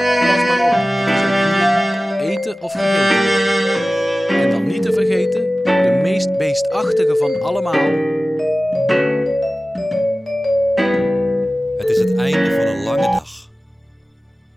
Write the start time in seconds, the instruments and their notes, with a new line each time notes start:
Already playing: upright bass G1, baritone saxophone B3
0.08 vibraphone E5
0.21 hollow-body jazz guitar F3 B3 E4, vibraphone D5
0.59 vibraphone F5
0.72 upright bass C2, baritone saxophone G3, vibraphone E5
1.07 hollow-body jazz guitar E3 B3 D4, vibraphone E5
1.25 vibraphone D5
1.60 vibraphone F5
1.73 upright bass E2, vibraphone E5
2.10 vibraphone D5
2.28 vibraphone C5
2.63 vibraphone E5
2.75 upright bass E2, baritone saxophone G3, vibraphone D5
3.10 hollow-body jazz guitar E3 A#3 D4 G4, vibraphone A#4
3.60 vibraphone C5, muted upright bass stroke
3.76 upright bass A1, baritone saxophone E3
3.81 vibraphone C#5
4.29 hollow-body jazz guitar G3 C#4 F4, vibraphone C#5
4.66 vibraphone A#4
4.78 upright bass F#1
4.84 vibraphone A4
5.15 vibraphone B4
5.65 upright bass G1, hollow-body jazz guitar F#3 C#4 E4 A4, vibraphone C#5
5.81 upright bass C#2
6.34 vibraphone C#5
6.70 vibraphone B4
6.83 upright bass D#2, vibraphone A4
7.22 vibraphone C5
7.34 upright bass A#2
7.73 hollow-body jazz guitar D#3 C#4 G4, vibraphone A#4
7.86 upright bass A#1
8.39 vibraphone D#5
8.72 upright bass C2, vibraphone C#5
8.89 upright bass D2, hollow-body jazz guitar D3 A3 C#4 F#4, vibraphone B4
9.26 vibraphone C#5
9.42 vibraphone E5
9.75 upright bass D#2, vibraphone D5
9.91 upright bass A2, vibraphone C#5
10.26 vibraphone D5
10.44 vibraphone C#5
10.77 hollow-body jazz guitar G3 B3 E4, vibraphone B4
10.94 upright bass C#2
11.83 vibraphone A4
11.97 upright bass F#2, vibraphone A#4
12.33 hollow-body jazz guitar E3 A#3 C#4
12.49 upright bass C#2, vibraphone C#5
12.86 vibraphone C#5
12.98 upright bass B1, baritone saxophone E3, vibraphone G5
13.02 vibraphone G#5